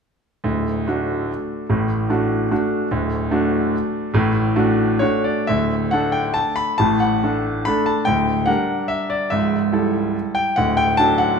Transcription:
0.44 D1 D2
0.87 A3 D4 F#4
1.69 A1 A2
2.10 A3 D4 F#4
2.51 A3 D4 F#4
2.91 D1 D2
3.31 A3 D4 F#4
4.14 A1 A2
4.56 A3 D4 F#4
4.99 A3 D4 F#4 C#5
5.24 D5
5.47 D1 D2 E5
5.91 A3 D4 A4 F#5
6.12 G5
6.34 A5
6.56 B5
6.78 A1 A2 A5
7.00 F#5
7.24 A3 D4 A4
7.65 A3 D4 A4 B5
7.86 A5
8.05 D1 D2 G5
8.46 G3 D4 A#4 F#5
8.88 E5
9.10 D5
9.30 C#1 C#2 E5
9.72 G3 E4 A4
10.35 G5
10.56 D1 D2 F#5
10.77 G5
10.97 F#3 D4 A4 A5
11.18 F#5

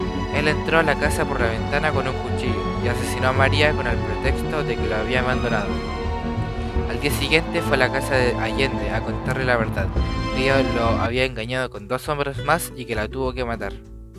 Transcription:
Already playing: F#1 F#3 A3 F#4 A4 B5
0.14 F#2 F#3 C#4
0.32 F#2 F#3 A3
0.49 F#2 F#3
0.68 F#2 F#3 C#4 A5
0.86 F#2 F#3 A3
1.03 F#2 F#3 C#5, taiko
1.21 F#2 F#3 C#4
1.39 F#1 F#2 F#3 A3 F#4 A4 F#5, taiko
1.57 F#2 F#3 C#4
1.75 F#3
1.93 F#2 F#3
2.11 F#2
2.28 F#2 F#3 A3
2.46 F#2 F#3 C#6, taiko
2.64 F#2 F#3 C#4
2.82 F#2 F#3 B5, taiko
2.99 F#2 F#3 C#4
3.17 F#2 F#3 A3
3.35 F#2 F#3
3.53 F#2 F#3 C#4 A5
3.71 F#2 F#3 A3
3.89 F#2 F#3 C#5, taiko
4.07 F#2 F#3 C#4
4.24 D#1 D#2 F#3 A#3 A#4 F#5, taiko
4.42 D#2 D#3 A#3 D#4
4.61 D#3
4.78 D#2 F#3 A#3
4.96 D#2
5.14 D#2 A#3
5.32 D#2 F#3 A#3 D#6, taiko
5.50 D#2 D#3 A#3 D#4
5.67 D#2 F#3 A#3 C6 F6, taiko
5.85 D#2 A#3 D#4
6.03 D#2 A#3 A#5
6.21 D#2 F#3 A#3
6.39 D#2 D#3 A#3 D#4 F#5
6.57 D#2 A#3
6.75 D#2 F#3 A#3, taiko
6.93 D#2 A#3 D#4
7.11 A1 A2 A3 C4 E4 C5 A5, taiko
7.29 A2 A3 E4
7.47 A3
7.64 A2 A3
7.82 A2 E4 D5
8.00 A2 A3 C4
8.18 A2 A3, taiko
8.36 A2 A3 E4
8.53 A2 A3, taiko
8.71 A2 A3 E4
8.89 A2 A3 C4
9.06 A2 A3
9.24 A2 A3 E4, taiko mid
9.42 A2 A3 C4, taiko mid
9.60 A2 A3, taiko high
9.78 A2 A3 E4, taiko low
9.95 A1 A2 C4 E4 C5 C6, taiko, impact
10.14 A1 A2
10.31 A1 A3 C5, taiko mid
10.49 A1 A2
10.66 A1 A2, taiko
10.85 A3
11.02 A1 A2 D4 D5 D6

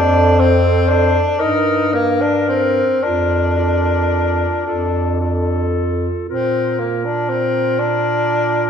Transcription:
Already playing: F2 D4 A4 C5
0.39 C4 A4 C5
0.89 D4
1.38 G2 D#4 A#4
1.93 A#3 A#4
2.21 D4
2.49 C4
3.02 F2 D4 F4 A#4
3.56 F4 A#4
4.66 F2 F4 A4
5.21 F4 A4
6.29 A#2 C4 F4 A#4
6.79 A#3
7.05 D4
7.29 C4
7.79 D4

